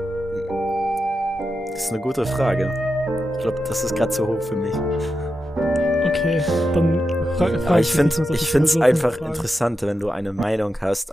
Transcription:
Already playing: grand piano G2, flute A#4
0.48 grand piano G3 D4 A#4, flute G5
1.39 grand piano G3 D4 A#4, flute F5
2.24 grand piano C2, flute D#5
3.06 grand piano A3 D#4 A4, flute C5
3.90 grand piano A3 D#4 A4
4.32 flute A4
4.73 grand piano D2 A3 D4 F4
5.56 grand piano D#2 G3 C4 A#4, flute D5
6.47 grand piano F2 A3 C4 F4, flute C5
7.38 grand piano A#2 A#3 D4 F4, flute A#4
10.38 grand piano A#1 A#2, flute F5

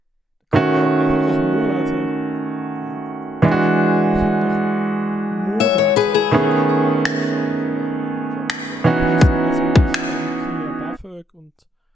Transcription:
0.53 grand piano D#3 A3 C#4 F#4
3.42 grand piano E3 G#3 D4 E4
3.51 grand piano F#4
5.60 steel-string acoustic guitar C#5 E5
5.78 steel-string acoustic guitar C#5
5.96 steel-string acoustic guitar G#4 B4
6.14 steel-string acoustic guitar E4 G#4
6.31 grand piano D#3 A3 B3 C#4 G#4
7.05 finger snap
8.50 finger snap
8.84 grand piano E3 B3 C#4 D#4 F#4
9.21 kick
9.76 kick
9.94 finger snap

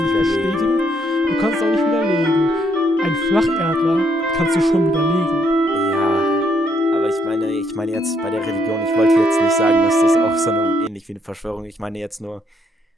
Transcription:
Already playing: french horn C4, oboe C5
0.03 vibraphone E4
0.29 vibraphone G4
0.53 vibraphone E4, oboe D5
0.78 vibraphone D4, oboe C5
1.03 vibraphone E4
1.26 french horn D4, vibraphone D4, oboe B4
1.51 vibraphone E4, oboe G4
1.75 vibraphone D4, oboe A4
1.99 vibraphone E4, oboe B4
2.23 vibraphone E4, french horn F#4, oboe A4
2.49 vibraphone G4
2.73 vibraphone E4, oboe D5
2.97 vibraphone D4, oboe C5
3.22 vibraphone E4
3.46 vibraphone C4, french horn E4, oboe E5
3.72 vibraphone E4, oboe D5
3.96 vibraphone D4, oboe C5
4.20 vibraphone E4, oboe C5
4.45 vibraphone E4
4.70 vibraphone G4
4.94 vibraphone E4, oboe D5
5.18 vibraphone D4, oboe D5
5.43 vibraphone E4, oboe E5
5.67 vibraphone D4, french horn G4, oboe E5
5.93 vibraphone E4, oboe D5
6.18 vibraphone D4
6.42 vibraphone E4, oboe D5
6.66 vibraphone E4, french horn G4, oboe E5
6.93 vibraphone G4
7.18 vibraphone E4
7.43 vibraphone D4
7.69 vibraphone E4
7.93 vibraphone B3, french horn E4
8.18 vibraphone E4, oboe A4
8.37 oboe C5
8.43 vibraphone D4, oboe B4
8.69 vibraphone E4
8.92 vibraphone E4, oboe B4
9.16 vibraphone G4, oboe D5
9.40 vibraphone E4, oboe E5
9.67 vibraphone D4
9.90 vibraphone E4, oboe D5
10.14 vibraphone B3, oboe E5
10.41 vibraphone E4
10.65 vibraphone D4

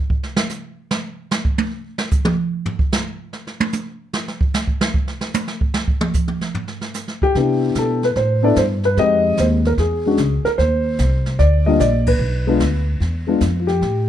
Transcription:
0.10 kick
0.23 snare
0.36 snare
0.49 snare, hi-hat pedal
0.91 snare
1.31 snare, hi-hat pedal
1.45 kick
1.58 high tom
1.98 snare
2.11 kick, hi-hat pedal
2.25 mid tom
2.66 floor tom
2.79 kick
2.92 snare, hi-hat pedal
3.33 snare
3.47 snare
3.60 high tom
3.73 hi-hat pedal, high tom
4.13 snare
4.28 snare
4.41 kick
4.54 snare, hi-hat pedal
4.67 kick
4.81 snare
4.94 kick
5.08 snare
5.21 snare
5.34 hi-hat pedal, high tom
5.48 snare
5.61 kick
5.74 snare
5.88 kick
6.01 mid tom
6.14 kick, hi-hat pedal
6.28 mid tom
6.41 snare
6.54 floor tom
6.68 snare
6.81 snare
6.94 snare, hi-hat pedal
7.08 snare
7.22 grand piano G4, kick
7.35 upright bass C3, grand piano B3 D4 E4, brush sweep, kick, snare
7.75 upright bass B2, grand piano A4, kick, snare, hi-hat pedal
8.03 grand piano B4, snare
8.16 upright bass A2, grand piano C5, brush sweep, kick, snare
8.42 grand piano B3 D4 E4 A4 D5
8.56 upright bass G2, grand piano C5, kick, snare, hi-hat pedal
8.83 grand piano B4, snare
8.97 upright bass F2, grand piano G#3 C4 D#4 G4 D#5, brush sweep, kick, snare
9.37 upright bass D#2, grand piano C5, kick, snare, hi-hat pedal
9.65 grand piano A#4, snare
9.78 upright bass E2, grand piano G#4, brush sweep, kick, snare
10.06 grand piano G#3 C#4 D4 F#4
10.17 upright bass C#2, kick, snare, hi-hat pedal
10.44 grand piano A#4, muted upright bass stroke, snare
10.58 upright bass D#2, grand piano C5, brush sweep, kick, snare
10.99 upright bass C2, kick, snare, hi-hat pedal
11.26 snare
11.39 upright bass D2, grand piano D5, brush sweep, snare
11.66 grand piano G3 A#3 D4 F4 D#5
11.80 upright bass A#1, grand piano D5, kick, snare, hi-hat pedal
12.07 grand piano B4, kick, ride
12.19 upright bass B1, brush sweep
12.47 grand piano G#3 B3 D4 F4
12.60 upright bass D2, kick, snare, hi-hat pedal
13.00 upright bass E2, brush sweep, kick, snare
13.27 grand piano G#3 B3 D4 F4
13.40 upright bass F2, kick, snare, hi-hat pedal
13.60 grand piano F4
13.67 grand piano G4, snare
13.81 upright bass A2, brush sweep, kick, snare

